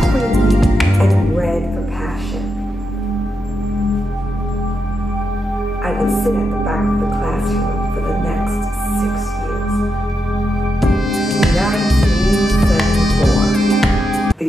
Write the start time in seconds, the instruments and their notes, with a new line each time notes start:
Already playing: tine electric piano G3 A#3 D4 F4, string machine G4 F5 A#5, muted trumpet F5
0.03 kick, closed hi-hat, shaker
0.20 closed hi-hat
0.30 analog synth bass G1, tine electric piano G3 A#3 D4 F4, shaker
0.50 closed hi-hat, shaker
0.62 kick, closed hi-hat, shaker
0.80 analog synth bass G2, finger snap
0.94 shaker
1.10 closed hi-hat, shaker
1.20 analog synth bass F1, tine electric piano G#3 C4 D4, string machine G#3 G5 D6
1.24 tine electric piano G4
1.54 shaker
1.71 shaker
2.31 shaker
2.73 shaker
2.91 shaker
3.33 shaker
3.50 shaker
3.93 shaker
4.53 shaker
5.13 shaker
5.73 shaker
6.00 tine electric piano G#3 C4 D4
6.04 tine electric piano G4
6.33 shaker
6.50 shaker
6.93 shaker
7.10 shaker
7.23 shaker
7.53 shaker
7.71 shaker
7.83 shaker
8.14 shaker
8.31 shaker
8.74 shaker
8.91 shaker
9.33 shaker
9.50 shaker
9.63 shaker
9.93 shaker
10.10 shaker
10.23 shaker
10.53 shaker
10.70 shaker
10.81 analog synth bass F1, tine electric piano G#3 C4 D4 G4, string machine G#3 G5 D6, muted trumpet C5, kick, closed hi-hat, shaker
11.14 shaker
11.28 tine electric piano D3 G#3 C4, closed hi-hat, shaker
11.32 tine electric piano G4
11.43 analog synth bass D1, finger snap, kick, closed hi-hat, shaker
11.73 muted trumpet D#5, shaker
11.90 analog synth bass C2, closed hi-hat, shaker
12.03 muted trumpet D5, kick, closed hi-hat, shaker
12.21 analog synth bass D1
12.33 shaker
12.50 analog synth bass F1, closed hi-hat, shaker
12.58 muted trumpet D#5
12.62 muted trumpet D5, kick, closed hi-hat, shaker
12.80 finger snap
12.94 muted trumpet D#5, shaker
13.10 analog synth bass F1, closed hi-hat, shaker
13.22 analog synth bass F1, tine electric piano G#3 C4 D4 G4, muted trumpet D5, kick, closed hi-hat, shaker
13.54 muted trumpet C5, shaker
13.68 tine electric piano G#3 C4 D4, closed hi-hat, shaker
13.72 tine electric piano G5
13.83 analog synth bass D1, muted trumpet G#4, finger snap, kick, closed hi-hat, shaker
14.14 shaker